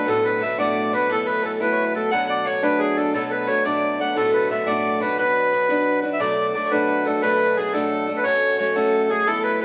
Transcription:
Already playing: harmonium B2 F#3
0.07 steel-string acoustic guitar D2 A2 D3 A3 B3 F#4, soprano saxophone A4, accordion A4
0.24 soprano saxophone B4, accordion B4
0.40 steel-string acoustic guitar D3 A3 B3 F#4, accordion E5
0.58 steel-string acoustic guitar D2 A2 D3 A3 B3 F#4, soprano saxophone D5, accordion D5
0.92 steel-string acoustic guitar D3 A3 B3 F#4, soprano saxophone B4, accordion B4
1.10 steel-string acoustic guitar E3 A3 B3 E4, soprano saxophone A4, accordion A4
1.26 soprano saxophone B4, accordion B4
1.43 steel-string acoustic guitar E3 A3 B3 E4, soprano saxophone A4, accordion A4
1.60 steel-string acoustic guitar E3 A3 B3 E4, soprano saxophone B4, accordion B4
1.72 soprano saxophone C#5
1.84 soprano saxophone B4
1.95 steel-string acoustic guitar A3 B3 E4, accordion A4, soprano saxophone A4
2.11 steel-string acoustic guitar B2 F#3 A3 B3 D4, harmonium B2 F#3, accordion F#5, soprano saxophone F#5
2.30 accordion D5
2.46 steel-string acoustic guitar F#3 A3 B3 D4, soprano saxophone C#5, accordion C#5
2.63 steel-string acoustic guitar B2 F#3 A3 B3 D4, accordion B4, soprano saxophone B4
2.79 accordion G#4, soprano saxophone G#4
2.97 steel-string acoustic guitar A3 B3 D4, accordion A4, soprano saxophone A4
3.14 steel-string acoustic guitar B2 F#3 A3 B3 D4, soprano saxophone A4, accordion A4
3.30 soprano saxophone B4, accordion B4
3.47 steel-string acoustic guitar F#3 A3 B3 D4, soprano saxophone C#5, accordion C#5
3.65 steel-string acoustic guitar B2 F#3 A3 B3 D4, soprano saxophone D5, accordion D5
3.99 steel-string acoustic guitar A3 B3 D4, accordion F#5
4.10 soprano saxophone B4
4.15 steel-string acoustic guitar D2 A2 D3 A3 B3 F#4, soprano saxophone A4, accordion A4
4.33 accordion B4
4.50 steel-string acoustic guitar D3 A3 B3 F#4, accordion E5
4.66 steel-string acoustic guitar D2 A2 D3 A3 B3 F#4, soprano saxophone D5, accordion D5
4.78 soprano saxophone D5
4.89 soprano saxophone D5
5.01 steel-string acoustic guitar D3 A3 B3 F#4, soprano saxophone B4, accordion B4
5.18 steel-string acoustic guitar B3 D4 F#4 B4, soprano saxophone B4, accordion B4
5.52 steel-string acoustic guitar B3 D4 F#4 B4
5.69 steel-string acoustic guitar B3 D4 F#4 B4
6.02 steel-string acoustic guitar D4 F#4 B4
6.13 accordion E5
6.20 steel-string acoustic guitar B2 F#3 A3 D4 F#4, harmonium B2 F#3, accordion D5, soprano saxophone D5
6.54 steel-string acoustic guitar F#3 A3 D4 F#4, accordion D5
6.65 soprano saxophone C#5
6.71 steel-string acoustic guitar B2 F#3 A3 D4 F#4, accordion B4, soprano saxophone B4
7.05 steel-string acoustic guitar A3 D4 F#4, accordion A4, soprano saxophone A4
7.22 steel-string acoustic guitar B2 F#3 A3 D4 F#4, accordion B4, soprano saxophone B4
7.56 steel-string acoustic guitar F#3 A3 D4 F#4, accordion G#4, soprano saxophone G#4
7.73 steel-string acoustic guitar B2 F#3 A3 D4 F#4, accordion A4, soprano saxophone A4
8.07 steel-string acoustic guitar A3 D4 F#4
8.17 accordion B4
8.24 steel-string acoustic guitar F#3 A3 C#4 F#4, accordion C#5, soprano saxophone C#5
8.58 steel-string acoustic guitar F#3 A3 C#4 F#4, accordion C#5, soprano saxophone C#5
8.75 steel-string acoustic guitar F#3 A3 C#4 F#4, accordion A4, soprano saxophone A4
9.09 steel-string acoustic guitar A3 C#4 F#4, accordion G#4, soprano saxophone G#4
9.27 steel-string acoustic guitar E3 A3 B3 E4, accordion A4, soprano saxophone A4
9.43 accordion B4, soprano saxophone B4
9.60 steel-string acoustic guitar E3, accordion B4

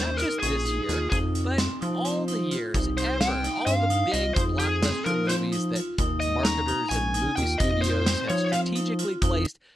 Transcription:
Already playing: analog synth bass D#2, vibraphone C#4, lead electric guitar C5
0.17 vibraphone D#4, lead electric guitar A#4, closed hi-hat
0.39 analog synth bass A#1, vibraphone C#4, lead electric guitar G#4, closed hi-hat
0.65 vibraphone D#4, closed hi-hat
0.88 analog synth bass D#2, vibraphone F4, snare, closed hi-hat
1.10 analog synth bass F2, vibraphone D#4, lead electric guitar G#4, kick, closed hi-hat
1.35 closed hi-hat
1.58 vibraphone C4, snare, closed hi-hat
1.81 analog synth bass F3, vibraphone D#4, closed hi-hat
2.05 vibraphone C4, closed hi-hat
2.28 vibraphone D#4, closed hi-hat
2.51 vibraphone F4, closed hi-hat
2.74 analog synth bass C2, vibraphone D#4, kick, closed hi-hat
2.97 lead electric guitar C5, closed hi-hat
3.21 vibraphone C4, lead electric guitar G5, snare, closed hi-hat
3.44 vibraphone D#4, snare, closed hi-hat
3.66 analog synth bass G2, vibraphone C4, lead electric guitar F5, closed hi-hat
3.90 vibraphone D#4, closed hi-hat
4.12 analog synth bass C2, vibraphone F4, lead electric guitar D#5, closed hi-hat
4.34 analog synth bass F2, vibraphone D#4, lead electric guitar C5, kick, closed hi-hat
4.58 lead electric guitar G#4, closed hi-hat
4.82 vibraphone C4, snare, closed hi-hat
5.05 analog synth bass F3, vibraphone D#4, lead electric guitar A#4, closed hi-hat
5.27 vibraphone C4, lead electric guitar C5, snare, closed hi-hat
5.52 vibraphone D#4, closed hi-hat
5.76 vibraphone F4, closed hi-hat
5.98 analog synth bass D#2, vibraphone D#4, kick, closed hi-hat
6.20 lead electric guitar D#5, closed hi-hat
6.43 vibraphone C#4, lead electric guitar A#5, snare, closed hi-hat
6.68 vibraphone D#4, closed hi-hat
6.89 analog synth bass A#1, vibraphone C#4, lead electric guitar G#5, closed hi-hat
7.14 vibraphone D#4, closed hi-hat
7.36 analog synth bass D#2, vibraphone F4, lead electric guitar G5, closed hi-hat
7.58 analog synth bass F2, vibraphone D#4, lead electric guitar D#5, kick, closed hi-hat
7.82 lead electric guitar C5, snare, closed hi-hat
8.06 vibraphone C4, snare, closed hi-hat
8.28 analog synth bass F3, vibraphone D#4, lead electric guitar C#5, closed hi-hat
8.52 vibraphone C4, lead electric guitar F5, closed hi-hat
8.76 vibraphone D#4, closed hi-hat
8.99 vibraphone F4, closed hi-hat
9.22 analog synth bass F2, vibraphone D#4, kick, closed hi-hat

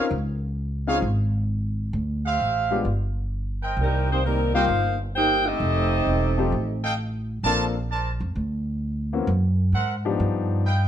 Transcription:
Already playing: grand piano A#4
0.11 upright bass C#2
0.87 grand piano C4 C#4 D#4 F4 G#4, trumpet section G#4 C5 C#5 F5
1.02 upright bass G#1
1.93 upright bass D2
2.26 trumpet section G4 C5 E5 F5
2.40 upright bass A1
2.71 grand piano G#3 B3 D4 F4 G4
2.85 upright bass G1
3.63 trumpet section A#4 C5 D#5 G5
3.77 upright bass C2, trombone section D#3 G3 A#3
3.82 saxophone section G3 C4 D#4 A#4
4.09 trombone section D#3 G3 C4, saxophone section A#3 D#4 G4 C5
4.24 trombone section D#3 G3 A#3, saxophone section G3 C4 D#4 A#4
4.54 grand piano G3 A#3 C4 D#4 G4, trombone section G3 A#3 F4, saxophone section D#4 A#4 C5 F5, trumpet section A#4 C5 D#5 G5
4.68 upright bass G1
5.15 trombone section A#3 D#4 G4, saxophone section D#4 A#4 C5 G5
5.46 trombone section A3 C4 D#4, saxophone section C4 G4 A4 D#5
5.60 upright bass F1
6.07 upright bass E1
6.38 grand piano F3 A3 C4 D#4 G4
6.52 upright bass A1
6.84 trumpet section A4 D#5 F5 G5
7.43 upright bass A#1, grand piano F3 A#3 C4 D4 A4, trumpet section A#4 C5 D5 A5
7.91 trumpet section A#4 C5 D5 A5
8.20 upright bass F2
8.35 upright bass D2
9.13 grand piano E3 A#3 C4 C#4 F#4
9.27 upright bass F#2
9.72 upright bass G#2, trumpet section A#4 C5 E5 F#5
10.05 grand piano F3 B3 D4 D#4 G4
10.20 upright bass G2
10.66 trumpet section B4 D#5 F5 G5

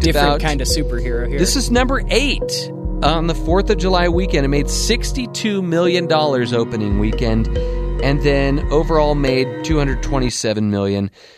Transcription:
0.06 808-style bass F#1, ambient pad A#2 C#3 F#3 F4
0.27 kalimba A#4
0.49 808-style bass G#1
0.70 808-style bass F#1, kalimba B4
1.14 kalimba A#4
1.77 808-style bass D#1, ambient pad D#4
2.42 kalimba B4
2.84 808-style bass D#1
3.06 808-style bass D#1
3.49 808-style bass F#1, ambient pad F4
3.70 kalimba A#4
4.13 808-style bass F#1, kalimba B4
4.56 kalimba A#4
5.20 ambient pad C#3 G#3 B3 F#4
5.85 kalimba B4
6.92 808-style bass F#1, ambient pad A#2 C#3 F#3 F4
7.13 kalimba A#4
7.35 808-style bass G#1
7.56 808-style bass F#1, kalimba B4
7.99 kalimba A#4
8.63 808-style bass D#1, ambient pad C#3 D#4
9.27 kalimba B4
9.70 808-style bass D#1
9.92 808-style bass D#1

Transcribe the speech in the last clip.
Different about. kind of superhero here. This is number eight on the Fourth of July weekend. It made sixty-two million dollars opening weekend, and then overall made two hundred twenty-seven million.